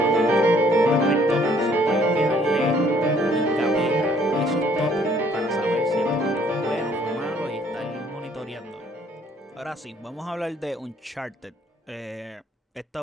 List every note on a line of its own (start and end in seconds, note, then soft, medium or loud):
0.00 1.72 A#2 medium
0.00 1.69 D4 medium
0.00 0.19 A4 medium
0.14 0.25 A3 loud
0.14 0.33 F4 medium
0.14 0.33 A#4 loud
0.28 0.39 G3 medium
0.28 0.42 A#4 medium
0.28 0.48 C5 medium
0.43 0.54 F3 medium
0.43 0.57 A#4 loud
0.43 0.62 A#4 medium
0.57 0.71 A4 medium
0.57 0.76 C5 medium
0.71 0.83 A3 medium
0.71 0.91 A4 medium
0.71 0.91 A#4 medium
0.86 0.97 D3 medium
0.86 1.05 C4 loud
0.86 1.05 F5 medium
1.00 1.12 G3 loud
1.00 1.19 D4 medium
1.00 1.20 A#4 medium
1.15 1.34 A#4 medium
1.15 1.34 C5 medium
1.29 1.41 D3 medium
1.29 1.48 F4 loud
1.29 1.48 D5 medium
1.43 1.55 A3 loud
1.43 1.63 G4 medium
1.43 1.63 A4 medium
1.58 1.69 A#3 medium
1.58 1.77 F4 medium
1.58 1.77 D5 medium
1.72 1.91 A4 loud
1.72 1.92 A4 medium
1.87 5.18 A#2 medium
1.87 1.98 G3 medium
1.87 5.15 D#4 medium
1.87 2.06 D#4 medium
1.87 2.06 C5 loud
2.01 2.13 F3 medium
2.01 2.14 A4 medium
2.01 2.21 D5 medium
2.15 2.27 D#3 medium
2.15 2.30 A4 loud
2.15 2.35 C5 medium
2.30 2.44 G4 medium
2.30 2.49 D5 loud
2.44 2.56 G3 medium
2.44 2.64 A4 medium
2.59 2.71 D3 medium
2.59 2.78 C4 loud
2.59 2.78 F5 medium
2.74 2.85 F3 loud
2.74 2.93 D4 medium
2.74 2.93 C5 medium
2.88 3.07 A4 medium
2.88 3.07 D5 medium
3.02 3.14 D3 medium
3.02 3.17 D#4 loud
3.02 3.22 D#5 medium
3.17 3.28 G3 medium
3.17 3.31 F4 medium
3.17 3.36 A4 loud
3.31 3.43 A3 medium
3.31 3.50 D#4 medium
3.31 3.50 D#5 medium
3.46 3.65 G4 loud
3.46 3.65 A4 medium
3.60 3.71 G3 loud
3.60 3.79 D#4 medium
3.60 3.79 C5 loud
3.74 3.86 F3 medium
3.74 3.88 A4 medium
3.74 3.93 D5 medium
3.88 4.00 D#3 medium
3.88 4.03 A4 loud
3.88 4.08 C5 medium
4.03 4.18 G4 medium
4.03 4.22 D5 loud
4.18 4.29 G3 medium
4.18 4.37 A4 medium
4.32 4.43 D3 medium
4.32 4.51 C4 loud
4.32 4.51 F5 medium
4.46 4.58 F3 loud
4.46 4.66 D4 medium
4.46 4.66 C5 loud
4.61 4.80 A4 medium
4.61 4.80 D5 medium
4.75 4.87 D3 loud
4.75 4.90 D#4 loud
4.75 4.94 D#5 medium
4.90 5.01 G3 loud
4.90 5.04 F4 medium
4.90 5.09 A4 loud
5.04 5.16 A3 loud
5.04 5.23 D#4 loud
5.04 5.23 D#5 loud
5.19 5.38 G4 loud
5.19 5.38 A4 loud
5.33 8.64 A#2 medium
5.33 5.44 A3 loud
5.33 8.61 D4 medium
5.33 5.52 F4 medium
5.33 5.52 A#4 loud
5.48 5.59 G3 medium
5.48 5.61 A#4 medium
5.62 5.73 F3 medium
5.62 5.81 A#4 medium
5.62 5.76 A#4 loud
5.76 5.91 A4 medium
5.76 5.95 C5 loud
5.91 6.02 A3 loud
5.91 6.10 A4 loud
5.91 6.10 A#4 medium
6.05 6.17 D3 loud
6.05 6.24 C4 loud
6.05 6.24 F5 medium
6.20 6.31 G3 loud
6.20 6.39 D4 loud
6.20 6.39 A#4 loud
6.34 6.53 A#4 medium
6.34 6.53 C5 medium
6.49 6.60 D3 loud
6.49 6.68 F4 loud
6.49 6.68 D5 medium
6.63 6.74 A3 loud
6.63 6.82 G4 medium
6.63 6.82 A4 loud
6.78 6.88 A#3 medium
6.78 6.96 F4 loud
6.78 6.97 D5 loud
6.92 7.11 A4 loud
7.06 7.17 A3 loud
7.06 7.25 F4 loud
7.06 7.25 A#4 loud
7.21 7.32 G3 medium
7.21 7.34 A#4 loud
7.21 7.40 C5 loud
7.35 7.46 F3 medium
7.35 7.54 A#4 medium
7.35 7.49 A#4 loud
7.50 7.64 A4 loud
7.50 7.69 C5 loud
7.64 7.75 A3 medium
7.64 7.83 A4 medium
7.64 7.83 A#4 medium
7.78 7.90 D3 loud
7.78 7.97 C4 loud
7.78 7.97 F5 medium
7.92 8.04 G3 loud
7.92 8.12 D4 loud
7.92 8.12 A#4 loud
8.07 8.26 A#4 medium
8.07 8.26 C5 medium
8.21 8.33 D3 loud
8.21 8.41 F4 loud
8.21 8.41 D5 loud
8.36 8.47 A3 loud
8.36 8.55 G4 medium
8.36 8.55 A4 loud
8.51 8.62 A#3 loud
8.51 8.70 F4 loud
8.51 8.69 D5 loud
8.65 8.84 A4 loud
8.79 12.10 A#2 loud
8.79 8.90 G3 loud
8.79 12.07 D#4 loud
8.79 8.98 D#4 medium
8.79 8.98 C5 loud
8.94 9.05 F3 medium
8.94 9.07 A4 medium
8.94 9.13 D5 loud
9.08 9.19 D#3 loud
9.08 9.22 A4 loud
9.08 9.27 C5 loud
9.22 9.37 G4 loud
9.22 9.42 D5 loud
9.37 9.48 G3 medium
9.37 9.56 A4 medium
9.52 9.62 D3 loud
9.52 9.70 C4 loud
9.52 9.70 F5 medium
9.66 9.77 F3 loud
9.66 9.85 D4 medium
9.66 9.85 C5 loud
9.80 9.99 A4 medium
9.80 9.99 D5 medium
9.95 10.06 D3 medium
9.95 10.09 D#4 loud
10.09 10.20 G3 loud
10.09 10.23 F4 medium
10.09 10.28 A4 loud
10.24 10.35 A3 medium
10.24 10.43 D#4 loud
10.24 10.43 D#5 medium
10.38 10.57 G4 loud
10.38 10.57 A4 loud
10.53 10.64 G3 loud
10.53 10.72 D#4 medium
10.53 10.71 C5 loud
10.67 10.78 F3 medium
10.67 10.80 A4 medium
10.67 10.86 D5 medium
10.81 10.92 D#3 medium
10.81 10.96 A4 loud
10.81 11.00 C5 medium
10.96 11.10 G4 medium
10.96 11.15 D5 loud
11.10 11.21 G3 medium
11.10 11.29 A4 medium
11.24 11.36 D3 medium
11.24 11.44 C4 loud
11.24 11.43 F5 medium
11.39 11.50 F3 loud
11.39 11.58 D4 medium
11.39 11.58 C5 loud
11.53 11.72 A4 medium
11.53 11.72 D5 medium
11.68 11.79 D3 medium
11.68 11.82 D#4 loud
11.82 11.93 G3 loud
11.82 11.96 F4 medium
11.82 12.01 A4 loud
11.97 12.08 A3 medium
11.97 12.16 D#4 medium
11.97 12.16 D#5 medium
12.11 12.30 G4 loud
12.11 12.30 A4 medium